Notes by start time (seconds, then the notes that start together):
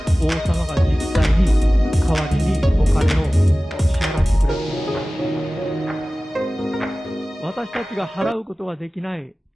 Already playing: G#4 D#5 A#5 C6
0.07 kick, open hi-hat
0.22 closed hi-hat
0.31 clap
0.45 kick, closed hi-hat
0.54 C#4, open hi-hat
0.69 closed hi-hat
0.77 C#2 B3 D#4 F#4 C#5, kick
1.00 B3 D#4 F#4, open hi-hat
1.15 G#1 B3 D#4 B4, finger snap, kick, closed hi-hat
1.23 clap
1.47 G#1 B3 D#4 F#4 F#5, open hi-hat
1.62 G#1, closed hi-hat
1.70 G#1
1.85 B3 D#4 F#4
1.93 B3 D#4 F#4, kick, open hi-hat
2.08 closed hi-hat
2.16 clap
2.31 C#2, closed hi-hat
2.40 open hi-hat
2.55 closed hi-hat
2.63 F#1 A#3 D#4 F#4 G#4 C#5, kick
2.80 C#5
2.86 A#3 D#4 G#4, open hi-hat
3.01 C#2 A#3 D#4 G#4 A#4, finger snap, kick, closed hi-hat
3.09 G#5, clap
3.24 closed hi-hat
3.33 F#2 A#3 D#4 G#4, open hi-hat
3.48 C#2 A#5, closed hi-hat
3.71 finger snap
3.79 kick, open hi-hat
3.94 finger snap, closed hi-hat
4.02 clap
4.17 D#1, kick, closed hi-hat
4.26 F#1, open hi-hat
4.41 closed hi-hat
4.49 D#3 D#4 F4 F#4 A#4 C#5 D#5, downlifter
4.63 A#4
4.73 D#3 F4 F#4 C#5
4.87 D#3 F4 F#4 G#4 C#5
4.96 clap
5.19 D#3 F4 F#4 C#5, open hi-hat
5.36 F#5
5.57 D#3 F4 F#4 C#5
5.65 D#3 F4 F#4 C#5, open hi-hat
5.89 clap
6.12 open hi-hat
6.35 G#2 C4 F#4 G#4 A#4 C5
6.58 G#2 C4 F#4 A#4, open hi-hat
6.73 G#2 C4 F#4 A#4
6.78 D#5 A#5
6.82 clap
7.05 G#2 C4 F#4 A#4, open hi-hat
7.10 C6
7.51 open hi-hat
7.75 clap
7.98 C#4, open hi-hat
8.21 C#3 B3 D#4 F#4 G#4 C#5